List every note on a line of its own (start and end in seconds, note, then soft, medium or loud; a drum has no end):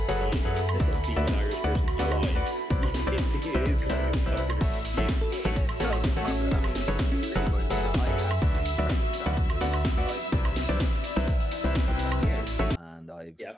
0.00 1.47 A4 medium
0.00 4.62 A4 medium
0.00 3.33 E5 medium
0.00 1.47 G#5 medium
0.00 4.62 B5 medium
0.00 5.38 B5 medium
0.08 0.42 F#1 loud
0.08 0.23 F#3 medium
0.08 0.23 G#4 medium
0.08 0.23 A4 medium
0.08 0.23 B4 medium
0.08 0.17 C#5 medium
0.08 0.23 F#5 loud
0.08 open hi-hat loud
0.08 ride medium
0.08 cabasa medium
0.21 0.28 C#5 medium
0.21 closed hi-hat soft
0.21 cabasa soft
0.32 kick loud
0.32 snare loud
0.32 closed hi-hat medium
0.32 ride medium
0.32 cabasa soft
0.45 0.78 F#2 loud
0.45 0.58 F#3 medium
0.45 0.58 G#4 medium
0.45 0.58 A4 medium
0.45 0.58 B4 medium
0.45 0.58 F#5 medium
0.45 snare soft
0.45 closed hi-hat medium
0.45 cabasa soft
0.56 open hi-hat loud
0.56 ride medium
0.56 cabasa medium
0.69 closed hi-hat soft
0.69 ride soft
0.69 cabasa soft
0.69 high woodblock medium
0.80 1.14 D2 loud
0.80 0.94 D3 medium
0.80 3.33 F#4 medium
0.80 0.94 F#4 medium
0.80 0.94 B4 medium
0.80 0.94 D5 medium
0.80 0.94 E5 medium
0.80 kick loud
0.80 closed hi-hat medium
0.80 ride medium
0.80 cabasa soft
0.93 snare soft
0.93 closed hi-hat medium
0.93 cabasa soft
1.04 open hi-hat loud
1.04 ride medium
1.04 cabasa medium
1.16 1.27 D2 loud
1.16 1.29 D3 medium
1.16 1.29 F#4 medium
1.16 1.29 B4 medium
1.16 1.29 D5 medium
1.16 1.29 E5 loud
1.16 closed hi-hat soft
1.16 cabasa soft
1.28 kick loud
1.28 snare loud
1.28 closed hi-hat medium
1.28 ride medium
1.28 cabasa soft
1.40 closed hi-hat medium
1.40 cabasa soft
1.51 open hi-hat loud
1.51 ride medium
1.51 cabasa medium
1.64 1.97 D2 loud
1.64 1.77 D3 loud
1.64 1.77 F#4 medium
1.64 1.77 B4 medium
1.64 1.77 D5 medium
1.64 1.77 F#5 loud
1.64 closed hi-hat soft
1.64 ride soft
1.64 cabasa soft
1.75 kick loud
1.75 closed hi-hat medium
1.75 ride medium
1.75 cabasa soft
1.88 snare soft
1.88 closed hi-hat medium
1.88 cabasa soft
1.88 high woodblock medium
1.99 2.33 D2 loud
1.99 2.13 D3 medium
1.99 2.13 F#4 medium
1.99 2.13 B4 medium
1.99 2.13 D5 medium
1.99 2.13 F#5 loud
1.99 snare medium
1.99 open hi-hat loud
1.99 ride medium
1.99 cabasa medium
2.12 snare soft
2.12 cabasa soft
2.12 high woodblock medium
2.23 kick loud
2.23 snare loud
2.23 closed hi-hat medium
2.23 ride medium
2.23 cabasa soft
2.35 2.43 D2 loud
2.35 2.45 F#4 medium
2.35 2.45 B4 medium
2.35 2.45 D5 medium
2.35 2.45 F#5 medium
2.35 closed hi-hat medium
2.35 cabasa soft
2.46 5.37 E4 medium
2.46 open hi-hat loud
2.46 ride medium
2.46 cabasa medium
2.59 closed hi-hat soft
2.59 cabasa soft
2.70 3.04 C2 loud
2.70 2.84 C3 medium
2.70 2.84 E4 medium
2.70 2.84 B4 medium
2.70 2.84 C5 medium
2.70 2.84 D5 medium
2.70 kick loud
2.70 closed hi-hat medium
2.70 ride medium
2.70 cabasa soft
2.83 snare soft
2.83 closed hi-hat medium
2.83 cabasa soft
2.83 high woodblock medium
2.94 snare medium
2.94 open hi-hat loud
2.94 ride medium
2.94 cabasa medium
2.99 4.61 D5 medium
3.07 3.17 C2 loud
3.07 3.20 C3 medium
3.07 3.20 E4 medium
3.07 3.20 B4 medium
3.07 3.20 C5 medium
3.07 3.20 D5 loud
3.07 closed hi-hat soft
3.07 ride soft
3.07 cabasa soft
3.18 kick loud
3.18 snare loud
3.18 closed hi-hat medium
3.18 ride medium
3.18 cabasa soft
3.31 snare soft
3.31 closed hi-hat medium
3.31 cabasa soft
3.42 open hi-hat loud
3.42 ride medium
3.42 cabasa medium
3.54 3.87 C2 loud
3.54 3.67 C3 loud
3.54 3.67 E4 medium
3.54 3.67 B4 medium
3.54 3.67 C5 medium
3.54 3.67 E5 loud
3.54 closed hi-hat soft
3.54 cabasa soft
3.66 kick loud
3.66 closed hi-hat medium
3.66 ride medium
3.66 cabasa soft
3.78 open hi-hat medium
3.78 cabasa soft
3.89 4.23 C2 loud
3.89 4.03 C3 medium
3.89 4.03 E4 medium
3.89 4.03 B4 medium
3.89 4.04 C5 medium
3.89 4.03 E5 loud
3.89 open hi-hat loud
3.89 ride medium
3.89 cabasa medium
4.02 closed hi-hat soft
4.02 cabasa soft
4.13 kick loud
4.13 snare loud
4.13 closed hi-hat medium
4.13 ride medium
4.13 cabasa soft
4.26 4.59 C2 loud
4.26 4.39 C3 medium
4.26 4.39 E4 medium
4.26 4.39 B4 medium
4.26 4.39 C5 medium
4.26 4.39 E5 medium
4.26 snare soft
4.26 closed hi-hat medium
4.26 cabasa soft
4.37 open hi-hat loud
4.37 ride medium
4.37 cabasa medium
4.50 closed hi-hat soft
4.50 ride soft
4.50 cabasa soft
4.50 high woodblock medium
4.61 4.95 A1 loud
4.61 4.75 A3 medium
4.61 7.28 F#4 medium
4.61 4.75 F#4 medium
4.61 4.75 A4 medium
4.61 4.75 C#5 medium
4.61 4.75 E5 medium
4.61 12.76 E5 medium
4.61 12.76 E6 medium
4.61 kick loud
4.61 closed hi-hat medium
4.61 crash medium
4.61 ride medium
4.61 tambourine soft
4.61 cabasa soft
4.74 snare soft
4.74 closed hi-hat medium
4.74 cabasa soft
4.85 open hi-hat loud
4.85 ride medium
4.85 tambourine medium
4.85 cabasa medium
4.97 5.08 A1 medium
4.97 5.10 A3 medium
4.97 5.10 F#4 medium
4.97 5.10 A4 medium
4.97 5.10 C#5 medium
4.97 5.10 E5 loud
4.97 closed hi-hat soft
4.97 tambourine soft
4.97 high conga medium
4.97 cabasa soft
5.09 kick loud
5.09 snare loud
5.09 closed hi-hat medium
5.09 ride medium
5.09 tambourine soft
5.09 cabasa soft
5.21 5.30 A4 medium
5.21 7.28 C#5 medium
5.21 closed hi-hat medium
5.21 cabasa soft
5.32 5.41 F#4 medium
5.32 open hi-hat loud
5.32 ride medium
5.32 tambourine medium
5.32 cabasa medium
5.45 5.78 A1 loud
5.45 5.58 A3 loud
5.45 5.58 F#4 medium
5.45 5.52 F#4 medium
5.45 5.58 A4 medium
5.45 5.58 C#5 medium
5.45 5.58 F#5 loud
5.45 6.51 A5 medium
5.45 closed hi-hat soft
5.45 ride soft
5.45 tambourine medium
5.45 high conga medium
5.45 cabasa soft
5.56 kick loud
5.56 closed hi-hat medium
5.56 ride medium
5.56 tambourine soft
5.56 cabasa soft
5.69 snare soft
5.69 closed hi-hat medium
5.69 cabasa soft
5.69 high woodblock medium
5.80 6.14 A1 loud
5.80 5.94 A3 medium
5.80 5.94 F#4 medium
5.80 5.94 A4 medium
5.80 5.94 C#5 medium
5.80 5.94 F#5 loud
5.80 snare medium
5.80 open hi-hat loud
5.80 ride medium
5.80 tambourine medium
5.80 cabasa medium
5.92 tambourine soft
5.92 cabasa soft
5.92 high woodblock medium
6.04 kick loud
6.04 snare loud
6.04 closed hi-hat medium
6.04 ride medium
6.04 cabasa soft
6.16 6.49 A1 loud
6.16 6.29 A3 medium
6.16 6.29 F#4 medium
6.16 6.29 A4 medium
6.16 6.29 C#5 medium
6.16 6.29 F#5 medium
6.16 snare soft
6.16 closed hi-hat medium
6.16 cabasa soft
6.27 6.57 C#4 medium
6.27 open hi-hat loud
6.27 ride medium
6.27 tambourine loud
6.27 cabasa medium
6.40 closed hi-hat soft
6.40 tambourine soft
6.40 cabasa soft
6.51 6.85 F#1 loud
6.51 6.65 F#3 medium
6.51 6.65 G#4 medium
6.51 9.09 A4 medium
6.51 6.65 A4 medium
6.51 6.65 B4 medium
6.51 6.65 E5 medium
6.51 kick loud
6.51 closed hi-hat medium
6.51 ride medium
6.51 tambourine soft
6.51 cabasa soft
6.63 10.95 E5 medium
6.63 snare soft
6.63 closed hi-hat medium
6.63 cabasa soft
6.63 high woodblock medium
6.75 snare medium
6.75 open hi-hat loud
6.75 ride medium
6.75 tambourine loud
6.75 cabasa medium
6.88 6.98 F#1 loud
6.88 7.01 F#3 medium
6.88 7.01 G#4 medium
6.88 7.01 A4 medium
6.88 7.01 B4 medium
6.88 7.01 C#5 loud
6.88 closed hi-hat soft
6.88 ride soft
6.88 tambourine medium
6.88 high conga medium
6.88 cabasa soft
6.99 kick loud
6.99 snare loud
6.99 closed hi-hat medium
6.99 ride medium
6.99 cabasa soft
7.11 7.21 C#4 medium
7.11 9.09 G#5 medium
7.11 snare soft
7.11 closed hi-hat medium
7.11 cabasa soft
7.23 7.31 E4 medium
7.23 open hi-hat loud
7.23 ride medium
7.23 tambourine loud
7.23 cabasa medium
7.35 7.68 F#1 loud
7.35 7.48 F#3 loud
7.35 7.43 E4 medium
7.35 7.48 G#4 medium
7.35 7.48 A4 medium
7.35 7.48 B4 medium
7.35 7.48 F#5 loud
7.35 12.76 B5 medium
7.35 closed hi-hat soft
7.35 tambourine medium
7.35 high conga medium
7.35 cabasa soft
7.46 kick loud
7.46 closed hi-hat medium
7.46 ride medium
7.46 tambourine soft
7.46 cabasa soft
7.59 open hi-hat medium
7.59 cabasa soft
7.70 8.04 F#1 loud
7.70 7.84 F#3 medium
7.70 7.84 G#4 medium
7.70 7.84 A4 medium
7.70 7.84 B4 medium
7.70 7.84 F#5 loud
7.70 open hi-hat loud
7.70 ride medium
7.70 tambourine loud
7.70 cabasa medium
7.83 closed hi-hat soft
7.83 tambourine medium
7.83 cabasa soft
7.94 kick loud
7.94 snare loud
7.94 closed hi-hat medium
7.94 ride medium
7.94 tambourine soft
7.94 cabasa soft
8.07 8.40 F#2 loud
8.07 8.20 F#3 medium
8.07 8.20 G#4 medium
8.07 8.20 A4 medium
8.07 8.20 B4 medium
8.07 8.20 F#5 medium
8.07 snare soft
8.07 closed hi-hat medium
8.07 cabasa soft
8.18 open hi-hat loud
8.18 ride medium
8.18 tambourine loud
8.18 cabasa medium
8.31 closed hi-hat soft
8.31 ride soft
8.31 tambourine medium
8.31 cabasa soft
8.31 high woodblock medium
8.42 8.76 D2 loud
8.42 8.56 D3 medium
8.42 8.56 F#4 medium
8.42 10.95 F#4 medium
8.42 8.56 B4 medium
8.42 8.56 D5 medium
8.42 8.56 E5 medium
8.42 kick loud
8.42 closed hi-hat medium
8.42 ride medium
8.42 tambourine soft
8.42 cabasa soft
8.54 snare soft
8.54 closed hi-hat medium
8.54 cabasa soft
8.65 open hi-hat loud
8.65 ride medium
8.65 tambourine loud
8.65 cabasa medium
8.78 8.89 D2 loud
8.78 8.91 D3 medium
8.78 8.91 F#4 medium
8.78 8.91 B4 medium
8.78 8.91 D5 medium
8.78 8.91 E5 loud
8.78 closed hi-hat soft
8.78 tambourine medium
8.78 high conga medium
8.78 cabasa soft
8.89 kick loud
8.89 snare loud
8.89 closed hi-hat medium
8.89 ride medium
8.89 tambourine soft
8.89 cabasa soft
9.02 closed hi-hat medium
9.02 cabasa soft
9.13 open hi-hat loud
9.13 ride medium
9.13 tambourine medium
9.13 cabasa medium
9.26 9.59 D2 loud
9.26 9.39 D3 loud
9.26 9.39 F#4 medium
9.26 9.39 B4 medium
9.26 9.39 D5 medium
9.26 9.39 F#5 loud
9.26 closed hi-hat soft
9.26 ride soft
9.26 tambourine medium
9.26 high conga medium
9.26 cabasa soft
9.37 kick loud
9.37 closed hi-hat medium
9.37 ride medium
9.37 tambourine soft
9.37 cabasa soft
9.50 snare soft
9.50 closed hi-hat soft
9.50 cabasa soft
9.50 high woodblock medium
9.61 9.95 D2 medium
9.61 9.75 D3 medium
9.61 9.75 F#4 medium
9.61 9.75 B4 medium
9.61 9.75 D5 medium
9.61 9.75 F#5 loud
9.61 snare medium
9.61 open hi-hat loud
9.61 ride medium
9.61 tambourine medium
9.61 cabasa medium
9.74 tambourine medium
9.74 cabasa soft
9.74 high woodblock medium
9.85 kick loud
9.85 snare loud
9.85 closed hi-hat medium
9.85 ride medium
9.85 tambourine soft
9.85 cabasa soft
9.97 10.05 D2 loud
9.97 10.07 F#4 medium
9.97 10.07 B4 medium
9.97 10.07 D5 medium
9.97 10.07 F#5 medium
9.97 snare soft
9.97 closed hi-hat medium
9.97 cabasa soft
10.08 12.76 E4 medium
10.08 open hi-hat loud
10.08 ride medium
10.08 tambourine medium
10.08 cabasa medium
10.21 closed hi-hat soft
10.21 tambourine medium
10.21 cabasa soft
10.32 10.66 C2 loud
10.32 10.46 C3 medium
10.32 10.46 E4 medium
10.32 10.46 B4 medium
10.32 10.46 C5 medium
10.32 10.46 D5 medium
10.32 12.23 D5 medium
10.32 kick loud
10.32 closed hi-hat medium
10.32 ride medium
10.32 tambourine soft
10.32 cabasa soft
10.45 snare soft
10.45 closed hi-hat soft
10.45 cabasa soft
10.45 high woodblock medium
10.56 snare medium
10.56 open hi-hat loud
10.56 ride medium
10.56 tambourine medium
10.56 cabasa medium
10.69 10.79 C2 loud
10.69 10.81 C3 medium
10.69 10.81 E4 medium
10.69 10.81 B4 medium
10.69 10.81 C5 medium
10.69 10.81 D5 loud
10.69 closed hi-hat soft
10.69 ride soft
10.69 tambourine medium
10.69 high conga medium
10.69 cabasa soft
10.80 kick loud
10.80 snare loud
10.80 closed hi-hat medium
10.80 ride medium
10.80 tambourine soft
10.80 cabasa soft
10.93 snare soft
10.93 closed hi-hat soft
10.93 cabasa soft
11.04 open hi-hat loud
11.04 ride medium
11.04 tambourine medium
11.04 cabasa medium
11.16 11.27 C2 loud
11.16 11.29 C3 loud
11.16 11.29 E4 medium
11.16 11.29 B4 medium
11.16 11.29 C5 medium
11.16 11.29 E5 loud
11.16 closed hi-hat soft
11.16 tambourine medium
11.16 high conga medium
11.16 cabasa soft
11.27 kick loud
11.27 closed hi-hat medium
11.27 ride medium
11.27 tambourine soft
11.27 cabasa soft
11.40 open hi-hat medium
11.40 cabasa soft
11.51 open hi-hat loud
11.51 ride medium
11.51 tambourine medium
11.51 cabasa medium
11.64 11.85 C2 loud
11.64 11.85 C3 medium
11.64 11.85 E4 medium
11.64 11.85 B4 medium
11.64 11.85 C5 medium
11.64 11.85 E5 medium
11.64 closed hi-hat soft
11.64 tambourine soft
11.64 cabasa soft
11.75 kick loud
11.75 snare loud
11.75 closed hi-hat medium
11.75 ride medium
11.75 tambourine soft
11.75 cabasa soft
11.88 12.21 C2 loud
11.88 12.20 C3 medium
11.88 12.20 E4 medium
11.88 12.20 B4 medium
11.88 12.20 C5 medium
11.88 12.20 G5 medium
11.88 snare soft
11.88 closed hi-hat medium
11.88 cabasa soft
11.99 open hi-hat loud
11.99 ride medium
11.99 tambourine medium
11.99 cabasa medium
12.11 closed hi-hat soft
12.11 ride soft
12.11 tambourine medium
12.11 cabasa soft
12.11 high woodblock medium
12.23 12.57 A1 loud
12.23 12.37 A3 medium
12.23 12.37 F#4 medium
12.23 12.76 F#4 medium
12.23 12.37 A4 medium
12.23 12.37 C#5 medium
12.23 12.37 E5 medium
12.23 kick loud
12.23 closed hi-hat medium
12.23 ride medium
12.23 tambourine soft
12.23 cabasa soft
12.35 snare soft
12.35 closed hi-hat medium
12.35 cabasa soft
12.47 open hi-hat loud
12.47 ride medium
12.47 tambourine loud
12.47 cabasa medium
12.59 12.70 A1 loud
12.59 12.72 A3 medium
12.59 12.72 F#4 medium
12.59 12.72 A4 medium
12.59 12.72 C#5 medium
12.59 12.72 E5 loud
12.59 closed hi-hat soft
12.59 tambourine medium
12.59 high conga medium
12.59 cabasa soft
12.70 kick loud
12.70 snare loud
12.70 closed hi-hat medium
12.70 ride medium
12.70 tambourine soft
12.70 cabasa soft